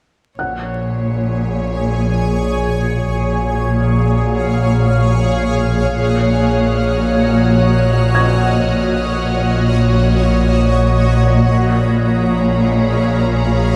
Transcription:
0.38 3.11 A#1 soft
0.38 3.12 A#1 soft
0.38 3.12 A#2 soft
0.38 3.12 G#4 soft
0.38 3.12 C#5 soft
0.38 2.01 F#5 soft
0.38 3.12 G#5 soft
0.38 2.01 F#6 soft
3.15 5.89 A#1 medium
3.15 5.89 A#1 soft
3.15 5.89 A#2 soft
3.15 5.89 G#4 soft
3.15 5.89 C#5 soft
3.15 5.90 C#5 soft
3.15 5.89 F5 soft
5.92 8.67 A#1 medium
5.92 8.67 A#1 soft
5.92 8.67 A#2 soft
5.92 8.69 F#4 medium
5.92 8.67 C#5 soft
5.92 8.68 C#5 soft
5.92 8.69 D#5 medium
5.92 11.16 D#6 soft
5.92 10.61 F6 soft
5.92 10.06 F#6 soft
8.15 9.78 G#6 soft
8.70 11.45 A#1 medium
8.70 11.45 A#1 soft
8.70 11.44 A#2 soft
8.70 11.44 F#4 soft
8.70 11.44 C#5 medium
8.70 11.44 C#5 soft
8.70 11.44 D#5 soft
11.48 13.75 A#1 medium
11.48 13.75 A#1 soft
11.48 13.75 A#2 soft
11.48 13.75 G#4 medium
11.48 13.75 C#5 medium
11.48 13.75 C#5 soft
11.48 13.75 F5 medium
11.48 13.75 A#5 soft
11.48 13.75 B5 soft

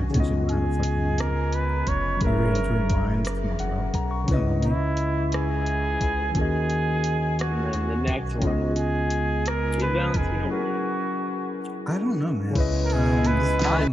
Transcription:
0.00 0.11 B1 medium
0.00 0.16 D#3 medium
0.00 0.13 C#4 soft
0.00 0.10 F#4 soft
0.00 0.12 A#4 soft
0.00 0.16 D#5 medium
0.10 2.15 C#3 medium
0.10 2.16 C#4 medium
0.10 closed hi-hat medium
0.14 1.83 C#2 loud
0.14 2.19 B3 medium
0.14 0.21 D#4 soft
0.14 kick medium
0.20 2.21 F4 medium
0.20 2.20 D#5 medium
0.49 1.22 G#4 medium
0.49 closed hi-hat soft
0.83 closed hi-hat medium
1.18 1.56 A#4 medium
1.18 cross-stick medium
1.18 closed hi-hat medium
1.53 1.90 B4 medium
1.53 closed hi-hat soft
1.87 2.18 F1 medium
1.87 2.22 C#5 medium
1.87 kick medium
1.87 closed hi-hat medium
2.17 4.22 F#3 medium
2.17 4.23 C#4 soft
2.17 closed hi-hat medium
2.21 3.55 F#1 medium
2.21 4.24 G#4 soft
2.21 3.22 A#4 medium
2.21 4.26 A#4 soft
2.21 kick medium
2.27 4.27 E5 medium
2.55 closed hi-hat soft
2.90 kick medium
2.90 closed hi-hat medium
3.25 cross-stick medium
3.25 closed hi-hat medium
3.59 3.91 F#1 medium
3.59 3.92 F#5 medium
3.59 closed hi-hat soft
3.94 4.25 B1 medium
3.94 4.11 A#5 medium
3.94 kick medium
3.94 closed hi-hat medium
4.11 4.44 C#6 medium
4.24 6.29 C#3 medium
4.24 6.30 C#4 medium
4.28 5.97 C#2 loud
4.28 6.31 E4 medium
4.28 6.33 B4 medium
4.28 kick medium
4.28 closed hi-hat medium
4.34 6.34 D#5 medium
4.62 5.29 E4 medium
4.62 closed hi-hat soft
4.97 closed hi-hat medium
5.32 6.32 G#4 medium
5.32 cross-stick medium
5.32 closed hi-hat medium
5.66 closed hi-hat soft
6.01 6.32 C#2 medium
6.01 kick medium
6.01 closed hi-hat medium
6.31 8.36 D#3 medium
6.31 8.37 C#4 soft
6.31 kick medium
6.31 closed hi-hat medium
6.36 7.69 D#2 loud
6.36 6.42 F4 soft
6.36 7.36 G#4 medium
6.36 8.40 A#4 soft
6.41 8.42 F#4 soft
6.41 8.41 D#5 medium
6.70 closed hi-hat soft
7.04 closed hi-hat medium
7.39 8.13 F#4 medium
7.39 cross-stick medium
7.39 closed hi-hat medium
7.73 8.10 D#2 medium
7.73 closed hi-hat soft
8.08 8.39 B1 medium
8.08 kick medium
8.08 closed hi-hat medium
8.38 10.43 C#3 medium
8.38 10.44 C#4 medium
8.38 closed hi-hat medium
8.42 10.11 C#2 loud
8.42 10.46 B3 medium
8.42 10.45 F4 medium
8.42 kick medium
8.47 10.47 D#5 medium
8.76 9.49 G#4 medium
8.76 closed hi-hat soft
9.10 closed hi-hat medium
9.46 9.81 A#4 medium
9.46 cross-stick medium
9.46 closed hi-hat medium
9.80 10.18 B4 medium
9.80 closed hi-hat soft
10.14 10.46 F1 medium
10.14 10.50 G#4 medium
10.14 kick medium
10.14 closed hi-hat medium
10.44 12.49 F#3 medium
10.44 12.51 C#4 soft
10.49 12.52 E4 soft
10.49 11.49 F#4 medium
10.49 12.53 G#4 soft
10.53 12.54 A#4 medium
12.51 13.88 C#3 medium
12.51 13.88 C#4 medium
12.55 13.88 C#2 loud
12.55 13.88 G#3 medium
12.55 13.88 B3 medium
12.55 13.88 E4 medium
12.55 13.88 B4 medium
12.55 kick loud
12.55 closed hi-hat medium
12.55 crash medium
12.60 13.88 D#5 medium
12.85 12.94 A#4 medium
12.90 13.28 G#4 medium
12.90 closed hi-hat medium
13.24 13.88 B4 loud
13.24 closed hi-hat medium
13.59 snare loud
13.59 closed hi-hat medium

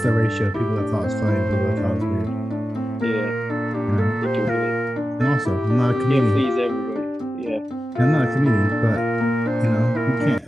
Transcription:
0.00 0.55 G2 medium
0.00 0.41 D4 medium
0.00 0.54 A4 medium
0.54 3.02 A2 medium
0.54 0.72 E4 medium
0.54 1.05 G4 medium
0.78 0.96 D4 medium
1.03 1.22 C4 medium
1.03 2.02 C5 medium
1.28 1.46 E4 medium
1.53 1.71 G4 medium
1.77 1.95 D4 medium
2.01 2.20 E4 medium
2.27 2.45 C4 medium
2.50 2.69 D4 medium
2.75 2.94 C4 medium
3.01 5.42 A#2 medium
3.01 3.37 A#3 medium
3.01 3.52 A#4 medium
3.50 3.68 D4 medium
3.50 3.76 A4 medium
3.74 3.92 D4 medium
3.74 4.01 G4 medium
3.98 4.16 A4 medium
3.98 4.27 A4 medium
4.23 4.41 G4 medium
4.23 4.50 C5 medium
4.47 4.83 F4 medium
4.47 4.97 A#4 medium
4.96 5.32 D4 medium
5.20 5.43 A4 medium
5.45 5.63 E4 medium
5.45 7.41 G4 medium
5.70 5.88 D4 medium
5.95 6.13 C4 medium
6.19 6.38 D4 medium
6.44 6.62 F4 medium
6.69 6.88 C4 medium
6.96 7.14 D4 medium
7.20 7.39 C4 medium
7.46 7.64 D4 medium
7.71 7.89 C4 medium
7.95 10.38 A#2 medium
7.95 8.32 F4 medium
7.95 8.43 A4 medium
8.46 8.64 E4 medium
8.46 8.99 A4 medium
8.71 8.89 D4 medium
8.96 9.14 F4 medium
8.96 9.49 A#4 medium
9.20 9.39 A#3 medium
9.45 9.82 D4 medium
9.45 9.98 C5 medium
9.95 10.13 E4 medium
9.95 10.38 A#4 medium
10.20 10.38 D4 medium

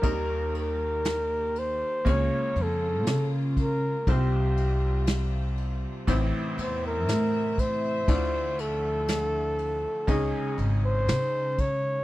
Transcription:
0.00 2.01 D#2 medium
0.00 1.82 D#2 medium
0.00 2.03 D#3 medium
0.00 2.02 D#3 medium
0.00 1.43 G3 medium
0.00 4.02 A#3 medium
0.00 1.44 A#3 medium
0.00 1.44 D#4 medium
0.00 2.02 G4 medium
0.00 0.57 A#4 medium
0.00 1.44 A#4 medium
0.00 kick medium
0.00 ride medium
0.55 1.60 A#4 medium
0.55 ride soft
1.05 snare medium
1.05 ride medium
1.56 2.13 C5 medium
1.56 ride soft
2.05 2.28 C#2 medium
2.05 4.03 C#2 medium
2.05 4.05 C#3 medium
2.05 4.03 C#3 medium
2.05 3.45 A#3 medium
2.05 3.46 C#4 medium
2.05 4.05 F4 medium
2.05 3.46 F4 medium
2.05 3.46 C#5 medium
2.05 kick medium
2.05 ride medium
2.11 2.64 C#5 medium
2.56 3.06 F2 medium
2.56 ride soft
2.62 3.33 A4 medium
3.06 3.95 C#3 medium
3.06 snare medium
3.06 ride medium
3.57 kick medium
3.57 ride soft
3.62 4.13 A#4 medium
4.06 5.84 C2 loud
4.06 6.05 C2 medium
4.06 8.04 C3 medium
4.06 6.04 C3 medium
4.06 6.05 G3 medium
4.06 5.47 G3 medium
4.06 5.47 C4 medium
4.06 6.05 F4 medium
4.06 5.47 F4 medium
4.06 5.47 C5 medium
4.06 kick medium
4.06 ride medium
4.12 5.10 G4 medium
4.57 ride soft
5.07 snare loud
5.07 ride medium
5.58 ride soft
6.07 6.30 A1 loud
6.07 8.04 A1 medium
6.07 8.05 A2 medium
6.07 7.47 E3 medium
6.07 8.06 C4 medium
6.07 7.47 C4 medium
6.07 7.48 E4 medium
6.07 7.48 C5 loud
6.07 10.04 E5 medium
6.07 kick medium
6.07 ride medium
6.58 7.08 E2 medium
6.58 6.83 C5 medium
6.58 ride medium
6.86 7.61 A#4 loud
7.08 7.96 A2 medium
7.08 snare medium
7.08 ride medium
7.58 8.62 C5 loud
7.58 kick medium
7.58 ride medium
8.07 9.85 D2 loud
8.07 10.05 D2 medium
8.07 10.06 D3 medium
8.07 10.05 D3 medium
8.07 10.06 F3 medium
8.07 9.47 A3 medium
8.07 9.48 E4 medium
8.07 9.48 F4 medium
8.07 9.48 D5 medium
8.07 kick medium
8.07 ride medium
8.59 10.12 A4 medium
8.59 ride soft
9.08 snare medium
9.08 ride medium
9.58 ride soft
10.07 10.30 C#2 medium
10.07 12.04 C#2 medium
10.07 12.04 C#3 medium
10.07 12.04 G#3 medium
10.07 11.47 C#4 medium
10.07 12.04 D#4 medium
10.07 11.48 D#4 medium
10.07 11.48 G#4 medium
10.07 10.58 G#4 medium
10.07 11.48 D#5 medium
10.07 kick medium
10.07 ride medium
10.58 11.09 G#1 medium
10.58 ride soft
10.85 11.62 C5 loud
11.08 11.97 C#3 medium
11.08 snare medium
11.08 ride medium
11.58 12.04 C#5 loud
11.58 kick medium
11.58 ride soft

